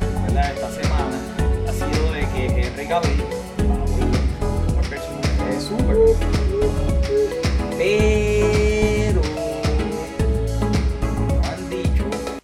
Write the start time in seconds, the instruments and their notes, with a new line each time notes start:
Already playing: string machine C#3 F#3 A3 F#4
0.01 fingered electric bass F#1, synth stab F#3 A3 C#4 F#4 A4, open hi-hat, shaker
0.16 fingered electric bass F#1, shaker
0.29 kick, closed hi-hat, shaker
0.43 clap, shaker
0.56 synth pluck C#5, open hi-hat, shaker
0.71 shaker
0.84 kick, snare, clap, closed hi-hat, shaker
0.98 synth stab F#3 A3 C#4 F#4 A4, shaker
1.11 open hi-hat, shaker
1.26 shaker
1.39 fingered electric bass F#1, synth stab F#3 A3 C#4 F#4 B4, synth pluck A4, kick, closed hi-hat, shaker
1.54 shaker
1.66 open hi-hat, shaker
1.81 synth stab F#3 A3 C#4 F#4 A4, synth pluck F#4, shaker
1.94 kick, snare, clap, closed hi-hat, shaker
2.08 shaker
2.21 fingered electric bass F#1, synth stab F#3 A3 C#4 F#4 A4, open hi-hat, shaker
2.36 fingered electric bass F#1, shaker
2.49 synth pluck C#5, kick, closed hi-hat, shaker
2.64 clap, shaker
2.76 open hi-hat, shaker
2.91 synth pluck B4, shaker
3.04 kick, snare, clap, closed hi-hat, shaker
3.18 synth stab F#3 A3 C#4 F#4 A4, shaker
3.31 synth pluck B4, open hi-hat, shaker
3.46 shaker
3.59 fingered electric bass E1, string machine D3 B3 E4 G#4, synth stab G#3 B3 D4 E4 G#4, synth pluck G#4, kick, closed hi-hat, shaker
3.74 shaker
3.87 open hi-hat, shaker
4.01 synth stab G#3 B3 D4 E4 G#4, synth pluck F#4, shaker
4.14 kick, snare, clap, closed hi-hat, shaker
4.28 shaker
4.41 fingered electric bass E1, synth stab G#3 B3 D4 E4 G#4, open hi-hat, shaker
4.56 fingered electric bass E1, shaker
4.69 kick, closed hi-hat, shaker
4.84 clap, shaker
4.97 synth pluck E5, open hi-hat, shaker
5.11 shaker
5.24 kick, snare, clap, closed hi-hat, shaker
5.39 synth stab G#3 B3 D4 E4 G#4, shaker
5.51 open hi-hat, shaker
5.66 shaker
5.79 fingered electric bass E1, synth stab G#3 B3 D4 E4 B4, synth pluck B4, string machine C#5, kick, closed hi-hat, shaker
5.94 shaker
6.07 open hi-hat, shaker
6.21 synth stab G#3 B3 D4 E4 G#4, synth pluck G#4, shaker
6.34 kick, snare, clap, closed hi-hat, shaker
6.48 shaker
6.61 fingered electric bass E1, synth stab G#3 B3 D4 E4 G#4, open hi-hat, shaker
6.76 fingered electric bass E1, shaker
6.89 synth pluck C#5, kick, closed hi-hat, shaker
7.04 clap, shaker
7.17 open hi-hat, shaker
7.31 synth pluck B4, shaker
7.44 kick, snare, clap, closed hi-hat, shaker
7.59 synth stab G#3 B3 D4 E4 G#4, shaker
7.71 synth pluck B4, open hi-hat, shaker
7.86 shaker
7.99 fingered electric bass A1, string machine C#3 C#4, synth stab G#3 A3 C#4 E4 G#4, synth pluck G#4, kick, closed hi-hat, shaker
8.14 shaker
8.27 open hi-hat, shaker
8.41 synth stab G#3 A3 C#4 E4 G#4, synth pluck F#4, shaker
8.54 kick, snare, clap, closed hi-hat, shaker
8.69 shaker
8.82 fingered electric bass A1, synth stab G#3 A3 C#4 E4 G#4, open hi-hat, shaker
8.96 fingered electric bass A1, shaker
9.09 kick, closed hi-hat, shaker
9.24 clap, shaker
9.37 synth pluck E5, open hi-hat, shaker
9.51 shaker
9.64 kick, snare, clap, closed hi-hat, shaker
9.79 synth stab G#3 A3 C#4 E4 G#4, shaker
9.92 open hi-hat, shaker
10.07 shaker
10.19 fingered electric bass A1, synth stab G#3 A3 C#4 E4 G#4, synth pluck A4, kick, closed hi-hat, shaker
10.34 shaker
10.47 open hi-hat, shaker
10.61 synth stab G#3 A3 C#4 E4 G#4, synth pluck G#4, shaker
10.74 kick, snare, clap, closed hi-hat, shaker
10.89 shaker
11.02 fingered electric bass A1, synth stab G#3 A3 C#4 E4 G#4, open hi-hat, shaker
11.17 fingered electric bass A1, shaker
11.29 synth pluck C#5, kick, closed hi-hat, shaker
11.44 clap, shaker
11.57 open hi-hat, shaker
11.72 synth pluck B4, shaker
11.85 kick, snare, closed hi-hat, shaker
11.99 synth stab G#3 A3 C#4 E4 G#4, shaker
12.12 synth pluck B4, snare, open hi-hat, shaker
12.27 snare, shaker